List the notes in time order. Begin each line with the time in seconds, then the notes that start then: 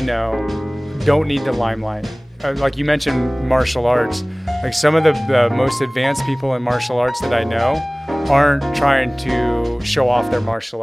Already playing: A#1 E5
0.32 G#3 C4 D#4 G4
0.48 F1, brush sweep, snare
1.00 G1, snare, hi-hat pedal
1.35 G#3 C4 D#4 G4, muted upright bass stroke, snare
1.52 G#1, brush sweep, snare
2.03 A#1, snare, hi-hat pedal
2.40 snare
2.54 A1, brush sweep, snare
3.07 B1 B3 C4 E4 G4, snare, hi-hat pedal
3.58 D2, brush sweep, snare
3.95 A3 C4 D#4 F#4
4.10 F#2, snare, hi-hat pedal
4.47 F5, kick, crash
4.62 G2, brush sweep
5.00 G5
5.13 G#2, snare, hi-hat pedal
5.50 G3 A#3 D4 F4
5.65 A#2 C6, brush sweep, snare
6.04 A#5
6.17 C3 A#5, snare, hi-hat pedal
6.69 A#2, brush sweep, snare
6.73 G#5
7.03 muted upright bass stroke
7.08 A#5
7.20 F2 G#3 C4 C#4 F4, snare, hi-hat pedal
7.58 G5, snare
7.73 D#2, brush sweep, snare
8.08 G3 A#3 C#4 D#4
8.12 G5
8.25 C#2 D#5, snare, hi-hat pedal
8.61 A#3 C4 D#4 F4, snare
8.76 C2, brush sweep, snare
9.28 A#1 A#3 C4 D#4 F4, snare, hi-hat pedal
9.64 snare
9.79 G#1, brush sweep, snare
10.15 A#3 C4 D#4 F4
10.31 G1, snare, hi-hat pedal